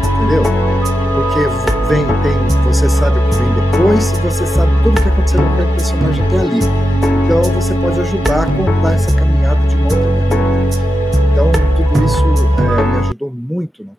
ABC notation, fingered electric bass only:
X:1
M:4/4
L:1/16
Q:"Swing 16ths" 1/4=73
K:F#dor
V:1 name="Fingered electric bass" clef=bass
F,,,8 A,,,2 F,,,2 C,,4 | F,,,6 C,,8 F,,, z | F,,,8 A,,,2 F,,,2 C,,4 | F,,,6 C,,4 A,,, C,,2 F,,,3 |]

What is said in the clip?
Entendeu? Porque vem, tem, você sabe o que vem depois e você sabe tudo o que aconteceu com aquele personagem até ali. Então você pode ajudar a contar essa caminhada de uma outra maneira. Então tudo isso é, me ajudou muito